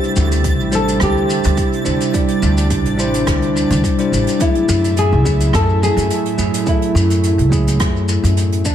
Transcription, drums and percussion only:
0.03 closed hi-hat soft
0.16 shaker medium
0.31 closed hi-hat soft
0.31 shaker medium
0.44 kick loud
0.44 closed hi-hat medium
0.44 shaker soft
0.72 shaker medium
0.88 closed hi-hat medium
0.88 shaker medium
1.00 kick loud
1.00 cross-stick medium
1.00 closed hi-hat medium
1.00 shaker medium
1.30 shaker medium
1.44 closed hi-hat medium
1.44 shaker medium
1.57 kick medium
1.57 closed hi-hat medium
1.57 shaker soft
1.73 closed hi-hat soft
1.86 shaker medium
2.00 closed hi-hat medium
2.00 shaker medium
2.14 kick loud
2.14 closed hi-hat medium
2.14 shaker soft
2.28 closed hi-hat soft
2.42 shaker medium
2.58 closed hi-hat medium
2.58 shaker medium
2.70 kick loud
2.70 closed hi-hat medium
2.70 shaker soft
2.85 closed hi-hat soft
2.99 shaker medium
3.14 closed hi-hat medium
3.14 shaker medium
3.27 kick loud
3.27 cross-stick medium
3.27 closed hi-hat medium
3.27 shaker medium
3.42 closed hi-hat soft
3.57 shaker medium
3.70 closed hi-hat medium
3.70 shaker medium
3.84 kick medium
3.84 closed hi-hat medium
3.84 shaker soft
3.98 closed hi-hat medium
4.13 shaker medium
4.27 closed hi-hat medium
4.27 shaker medium
4.40 kick loud
4.40 closed hi-hat medium
4.40 shaker soft
4.55 closed hi-hat soft
4.69 shaker medium
4.84 closed hi-hat medium
4.84 shaker medium
4.97 closed hi-hat medium
4.97 shaker soft
5.26 kick medium
5.26 shaker medium
5.40 closed hi-hat medium
5.40 shaker medium
5.53 kick loud
5.53 cross-stick medium
5.53 closed hi-hat medium
5.53 shaker soft
5.83 shaker medium
5.97 closed hi-hat medium
5.97 shaker medium
6.10 closed hi-hat medium
6.10 shaker soft
6.25 closed hi-hat soft
6.38 shaker medium
6.54 closed hi-hat medium
6.54 shaker medium
6.66 kick loud
6.66 closed hi-hat medium
6.66 shaker soft
6.82 closed hi-hat soft
6.96 shaker loud
7.10 closed hi-hat medium
7.10 shaker medium
7.23 closed hi-hat medium
7.23 shaker soft
7.39 closed hi-hat medium
7.52 kick loud
7.52 shaker medium
7.67 closed hi-hat medium
7.67 shaker medium
7.79 kick loud
7.79 cross-stick medium
7.79 closed hi-hat medium
7.79 shaker soft
8.09 shaker medium
8.24 closed hi-hat medium
8.24 shaker medium
8.37 closed hi-hat medium
8.37 shaker soft
8.52 closed hi-hat medium
8.65 kick medium
8.65 shaker medium

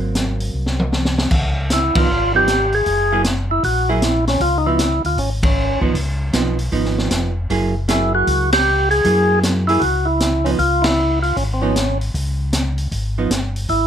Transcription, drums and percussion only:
0.15 snare medium
0.15 closed hi-hat soft
0.40 open hi-hat soft
0.66 snare soft
0.79 mid tom medium
0.92 snare medium
1.05 snare medium
1.18 snare medium
1.31 kick medium
1.31 crash medium
1.70 snare medium
1.70 closed hi-hat soft
1.95 kick medium
1.95 ride medium
2.48 snare medium
2.48 closed hi-hat soft
2.72 open hi-hat soft
2.86 kick soft
2.86 open hi-hat soft
3.24 snare medium
3.24 closed hi-hat soft
3.63 kick soft
3.63 open hi-hat soft
4.02 snare medium
4.02 closed hi-hat soft
4.27 snare soft
4.27 open hi-hat soft
4.40 kick soft
4.40 open hi-hat soft
4.79 snare medium
4.79 closed hi-hat medium
5.05 open hi-hat soft
5.17 kick soft
5.17 open hi-hat soft
5.43 kick medium
5.43 ride medium
5.81 kick soft
5.95 kick soft
5.95 open hi-hat soft
6.33 snare medium
6.33 closed hi-hat medium
6.59 open hi-hat soft
6.72 kick soft
6.72 open hi-hat soft
6.85 snare soft
6.98 snare soft
7.11 snare medium
7.11 closed hi-hat medium
7.50 kick soft
7.50 open hi-hat soft
7.88 snare medium
7.88 closed hi-hat medium
8.27 kick soft
8.27 open hi-hat soft
8.53 snare medium
8.53 ride medium
8.91 open hi-hat soft
9.04 kick soft
9.04 open hi-hat soft
9.43 snare medium
9.43 closed hi-hat medium
9.69 open hi-hat soft
9.81 kick soft
9.81 open hi-hat soft
10.20 snare medium
10.20 closed hi-hat medium
10.46 open hi-hat soft
10.59 kick soft
10.59 open hi-hat soft
10.84 snare medium
10.84 ride medium
11.23 open hi-hat soft
11.37 kick soft
11.37 open hi-hat soft
11.76 snare medium
11.76 closed hi-hat soft
12.01 open hi-hat soft
12.14 kick soft
12.14 open hi-hat soft
12.53 snare medium
12.53 closed hi-hat medium
12.78 open hi-hat soft
12.91 kick soft
12.91 open hi-hat soft
13.31 snare medium
13.31 closed hi-hat medium
13.56 open hi-hat soft
13.69 kick soft
13.69 open hi-hat soft

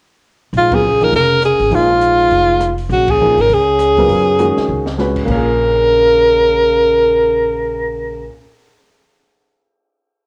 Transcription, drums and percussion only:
0.53 open hi-hat soft
0.71 kick medium
0.71 ride medium
1.01 open hi-hat soft
1.13 open hi-hat soft
1.42 cross-stick medium
1.42 closed hi-hat soft
1.59 open hi-hat soft
1.71 open hi-hat soft
2.01 closed hi-hat soft
2.19 open hi-hat soft
2.31 open hi-hat soft
2.60 cross-stick medium
2.60 closed hi-hat medium
2.78 open hi-hat soft
2.90 open hi-hat soft
3.08 kick medium
3.08 ride medium
3.38 open hi-hat soft
3.49 open hi-hat soft
3.79 cross-stick medium
3.79 closed hi-hat soft
3.97 kick medium
3.97 open hi-hat soft
4.09 open hi-hat soft
4.39 closed hi-hat soft
4.57 snare soft
4.86 snare medium
4.98 snare medium
5.16 kick medium
5.16 crash medium
5.28 kick medium
5.28 crash medium
5.46 cymbal swell soft

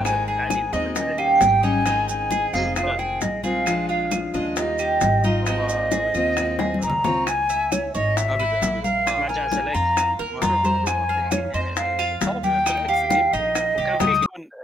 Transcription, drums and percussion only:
0.05 high bongo medium
0.05 claves medium
0.05 maracas medium
0.28 high conga soft
0.50 high bongo medium
0.50 high conga medium
0.50 claves medium
0.50 maracas medium
0.73 high conga soft
0.73 maracas soft
0.96 high bongo medium
0.96 high conga soft
0.96 maracas medium
1.18 high conga soft
1.18 claves medium
1.41 high bongo medium
1.41 low bongo medium
1.41 high conga medium
1.41 maracas medium
1.63 high conga medium
1.63 maracas soft
1.86 high bongo medium
1.86 claves medium
1.86 maracas medium
2.08 high bongo soft
2.08 high conga soft
2.08 maracas medium
2.31 high bongo medium
2.31 high conga medium
2.31 maracas medium
2.54 high conga soft
2.54 maracas soft
2.76 high bongo medium
2.76 high conga soft
2.76 claves medium
2.76 maracas medium
2.99 high bongo soft
2.99 high conga soft
3.21 high bongo medium
3.21 low bongo medium
3.21 high conga medium
3.21 maracas medium
3.43 high bongo soft
3.43 high conga medium
3.43 maracas soft
3.66 high bongo medium
3.66 high conga soft
3.66 claves medium
3.66 maracas medium
3.89 high conga soft
4.11 high bongo medium
4.11 high conga medium
4.11 claves medium
4.11 maracas medium
4.34 high conga soft
4.34 maracas soft
4.56 high bongo medium
4.56 high conga soft
4.56 maracas medium
4.78 high conga soft
4.78 claves medium
4.78 maracas medium
5.01 high bongo medium
5.01 low bongo medium
5.01 high conga medium
5.01 maracas medium
5.24 high conga medium
5.24 maracas soft
5.46 high bongo medium
5.46 claves medium
5.46 maracas medium
5.69 high bongo soft
5.69 high conga soft
5.69 maracas medium
5.91 high bongo medium
5.91 high conga medium
5.91 maracas medium
6.14 high conga soft
6.14 maracas soft
6.37 high bongo medium
6.37 high conga soft
6.37 claves medium
6.37 maracas medium
6.59 high bongo medium
6.59 high conga medium
6.74 high conga medium
6.82 maracas medium
6.90 low conga medium
7.04 low bongo medium
7.04 low conga medium
7.04 maracas soft
7.27 high bongo medium
7.27 high conga soft
7.27 claves medium
7.27 maracas medium
7.49 high conga soft
7.49 maracas medium
7.72 high bongo medium
7.72 high conga medium
7.72 claves medium
7.72 maracas medium
7.95 high conga soft
7.95 maracas soft
8.17 high bongo medium
8.17 high conga soft
8.17 maracas medium
8.39 high conga soft
8.39 claves medium
8.62 high bongo medium
8.62 low bongo medium
8.62 high conga medium
8.62 maracas medium
8.84 high conga medium
8.84 maracas soft
9.07 high bongo medium
9.07 high conga soft
9.07 claves medium
9.07 maracas medium
9.29 high bongo soft
9.29 high conga soft
9.52 high bongo medium
9.52 high conga medium
9.52 maracas medium
9.74 high conga soft
9.74 maracas soft
9.97 high bongo medium
9.97 high conga soft
9.97 claves medium
9.97 maracas medium
10.20 high bongo soft
10.20 high conga soft
10.42 high bongo medium
10.42 low bongo medium
10.42 high conga medium
10.42 maracas medium
10.64 high bongo soft
10.64 high conga medium
10.64 maracas soft
10.86 high bongo medium
10.86 claves medium
10.86 maracas medium
11.10 high conga soft
11.31 high bongo medium
11.31 high conga loud
11.31 claves medium
11.31 maracas medium
11.54 high conga soft
11.54 maracas soft
11.76 high bongo medium
11.76 high conga soft
11.76 maracas medium
11.99 high conga soft
11.99 claves medium
12.21 high bongo medium
12.21 low bongo medium
12.21 high conga medium
12.21 maracas medium
12.43 high conga medium
12.43 maracas soft
12.66 high bongo medium
12.66 high conga soft
12.66 claves medium
12.66 maracas medium
12.88 high bongo soft
12.88 high conga soft
13.10 high bongo medium
13.10 high conga medium
13.10 maracas medium
13.33 high conga soft
13.33 maracas soft
13.55 high bongo medium
13.55 high conga soft
13.55 claves medium
13.55 maracas medium
13.78 high bongo soft
13.78 high conga soft
14.00 high bongo medium
14.00 low bongo medium
14.00 high conga medium
14.00 maracas medium
14.23 high bongo soft
14.23 high conga medium
14.23 maracas soft

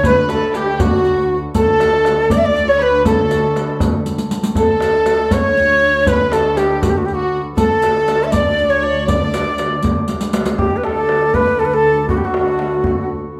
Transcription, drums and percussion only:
0.04 riq medium
0.04 tombak dum medium
0.29 riq soft
0.29 tombak tek medium
0.54 riq soft
0.54 tombak tek medium
0.80 riq medium
0.80 tombak dum medium
1.05 riq soft
1.54 riq medium
1.54 tombak dum medium
1.80 riq medium
1.80 tombak tek medium
2.05 riq soft
2.05 tombak tek medium
2.30 riq medium
2.30 tombak dum medium
2.57 riq soft
3.05 riq medium
3.05 tombak dum medium
3.31 riq medium
3.31 tombak tek medium
3.56 riq soft
3.56 tombak tek medium
3.80 riq medium
3.80 tombak dum medium
4.06 riq medium
4.06 tombak ka soft
4.18 riq medium
4.31 riq medium
4.31 tombak ka soft
4.43 riq medium
4.55 riq medium
4.55 tombak dum medium
4.81 riq soft
4.81 tombak tek medium
5.06 riq soft
5.06 tombak tek medium
5.31 riq medium
5.31 tombak dum medium
5.57 riq soft
6.07 riq medium
6.07 tombak dum medium
6.32 riq medium
6.32 tombak tek medium
6.57 riq medium
6.57 tombak tek medium
6.83 riq medium
6.83 tombak dum medium
7.08 riq soft
7.57 riq medium
7.57 tombak dum medium
7.82 riq medium
7.82 tombak tek medium
8.08 riq soft
8.08 tombak tek medium
8.32 riq medium
8.32 tombak dum medium
8.58 riq soft
9.08 riq medium
9.08 tombak dum medium
9.34 riq medium
9.34 tombak tek medium
9.58 riq soft
9.58 tombak tek medium
9.82 riq medium
9.82 tombak dum medium
10.08 riq soft
10.08 tombak tek soft
10.21 riq medium
10.21 tombak ka medium
10.33 riq medium
10.33 tombak tek medium
10.45 riq medium
10.45 tombak ka medium
10.59 tombak dum medium
10.84 tombak tek medium
11.09 tombak tek medium
11.34 tombak dum medium
11.84 tombak ka soft
12.09 tombak dum medium
12.34 tombak tek medium
12.59 tombak tek medium
12.84 tombak dum medium

